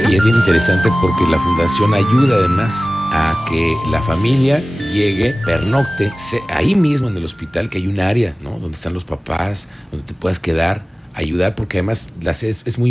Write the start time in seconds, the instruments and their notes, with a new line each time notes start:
Already playing: analog synth lead A6
0.00 distorted electric guitar D2 A2
0.19 analog synth lead F6
0.32 distorted electric guitar F2 C3 F3
0.51 analog synth lead G6
0.84 analog synth lead C6
1.14 distorted electric guitar C3 G3 C4
1.81 distorted electric guitar A2 E3 A3, analog synth lead D6
2.18 analog synth lead E6
2.25 analog synth lead E6 F6
2.63 distorted electric guitar G2 D3 G3
2.82 analog synth lead D6
3.29 distorted electric guitar D2 A2 D3
3.48 analog synth lead C6
3.79 distorted electric guitar D2 A2
4.12 distorted electric guitar F2 C3 F3
4.77 distorted electric guitar D2 A2 D3, analog synth lead A6
5.28 distorted electric guitar D2 A2
5.44 analog synth lead F6
5.61 distorted electric guitar F2 C3 F3
5.77 analog synth lead G6
6.11 analog synth lead C6
6.44 distorted electric guitar C3 G3 C4
6.53 analog synth lead C6
6.73 analog synth lead E6
7.08 distorted electric guitar A2 E3 A3, analog synth lead F6
7.41 distorted electric guitar E2 B2
7.58 distorted electric guitar C3 G3 C4
7.91 distorted electric guitar F2 C3 F3
8.40 distorted electric guitar E2 B2 E3
8.74 distorted electric guitar D2 A2
8.90 distorted electric guitar E2 B2 E3
9.40 distorted electric guitar F2 C3 F3